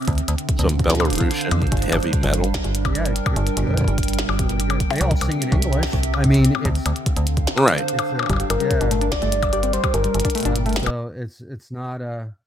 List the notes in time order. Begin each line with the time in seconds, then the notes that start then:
Already playing: C4 G5
0.02 closed hi-hat
0.05 closed hi-hat
0.08 D2 D3, kick, closed hi-hat
0.10 closed hi-hat
0.13 closed hi-hat
0.15 closed hi-hat
0.18 closed hi-hat
0.24 D4
0.28 D2, closed hi-hat
0.38 closed hi-hat
0.49 kick, closed hi-hat
0.59 D2 C5 F5, closed hi-hat
0.69 closed hi-hat
0.79 kick, closed hi-hat
0.90 snare, closed hi-hat
0.95 closed hi-hat
1.00 closed hi-hat, percussion blips
1.05 closed hi-hat
1.10 D1, closed hi-hat
1.13 closed hi-hat
1.15 closed hi-hat
1.18 closed hi-hat
1.21 kick, closed hi-hat
1.31 closed hi-hat
1.41 closed hi-hat
1.51 F2, closed hi-hat, percussion blips
1.62 A1, kick, closed hi-hat
1.67 closed hi-hat
1.72 G1 G3, kick, closed hi-hat
1.77 closed hi-hat
1.82 closed hi-hat
1.92 G1, closed hi-hat, percussion blips
2.03 closed hi-hat
2.13 kick, closed hi-hat
2.23 G1, closed hi-hat
2.34 closed hi-hat
2.38 A#4
2.44 closed hi-hat
2.54 kick, snare, closed hi-hat
2.64 G1, closed hi-hat
2.75 closed hi-hat
2.80 G5
2.85 kick, closed hi-hat, percussion blips
2.95 closed hi-hat
3.06 closed hi-hat
3.16 closed hi-hat
3.26 kick, closed hi-hat, percussion blips
3.36 G1, closed hi-hat
3.47 closed hi-hat
3.57 G1, closed hi-hat
3.67 kick
3.71 kick
3.74 kick
3.77 kick, closed hi-hat
3.81 kick
3.84 G1, kick, closed hi-hat
3.98 kick, closed hi-hat
4.03 closed hi-hat
4.08 closed hi-hat
4.13 closed hi-hat
4.19 snare, closed hi-hat
4.29 G1, percussion blips
4.39 kick, closed hi-hat
4.49 closed hi-hat
4.60 closed hi-hat
4.70 closed hi-hat, percussion blips
4.80 kick, closed hi-hat
4.91 closed hi-hat, percussion blips
4.93 closed hi-hat
4.96 closed hi-hat
4.98 C2 C3, closed hi-hat
5.01 closed hi-hat
5.11 C4, kick, closed hi-hat
5.19 C2 E5, closed hi-hat, percussion blips
5.32 closed hi-hat
5.42 closed hi-hat
5.52 C2, kick, closed hi-hat
5.62 closed hi-hat
5.73 closed hi-hat
5.83 snare, closed hi-hat
5.93 C2, kick, closed hi-hat
6.03 closed hi-hat
6.14 percussion blips
6.24 kick, closed hi-hat
6.34 closed hi-hat
6.45 closed hi-hat
6.55 percussion blips
6.65 D2 D3, kick, closed hi-hat
6.75 closed hi-hat
6.86 D2, closed hi-hat, percussion blips
6.94 F5, closed hi-hat
7.00 D4
7.06 kick, closed hi-hat
7.17 D2, closed hi-hat
7.27 closed hi-hat
7.37 C5, kick, closed hi-hat
7.47 snare, closed hi-hat
7.58 closed hi-hat, percussion blips
7.68 closed hi-hat
7.78 closed hi-hat
7.88 closed hi-hat
7.99 closed hi-hat, percussion blips
8.19 percussion blips
8.23 percussion blips
8.26 G1 G3, kick, closed hi-hat, percussion blips
8.30 percussion blips
8.33 percussion blips
8.36 G4, closed hi-hat, percussion blips
8.50 G1 G3 A#4, closed hi-hat, percussion blips
8.60 G3, closed hi-hat
8.71 kick, closed hi-hat
8.81 G1 D4, closed hi-hat
8.91 A3, closed hi-hat
8.96 A#4
9.01 D4, closed hi-hat
9.12 D5, kick, snare, closed hi-hat
9.22 G1 A3, closed hi-hat
9.32 G3, closed hi-hat
9.43 kick, closed hi-hat, percussion blips
9.47 G5
9.53 G4 D5, closed hi-hat
9.63 C4, closed hi-hat
9.73 G3 C5, closed hi-hat
9.84 G4, kick, closed hi-hat, percussion blips
9.94 G1 G3 A#4, closed hi-hat
10.04 G3, closed hi-hat
10.14 G1, closed hi-hat
10.20 closed hi-hat
10.25 D4, kick, closed hi-hat
10.30 closed hi-hat
10.35 A3, closed hi-hat
10.38 closed hi-hat
10.40 closed hi-hat
10.43 G1 D4, closed hi-hat
10.45 closed hi-hat
10.56 closed hi-hat
10.66 A3, closed hi-hat
10.69 closed hi-hat
10.73 G3, snare, closed hi-hat
10.76 closed hi-hat
10.80 closed hi-hat
10.83 G1, closed hi-hat
10.86 closed hi-hat, percussion blips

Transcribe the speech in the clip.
Some Belarusian heavy metal. yeah, it's good. It's really good. They all sing in English. I mean, it's Right. It's a yeah. Um, so it's it's not uh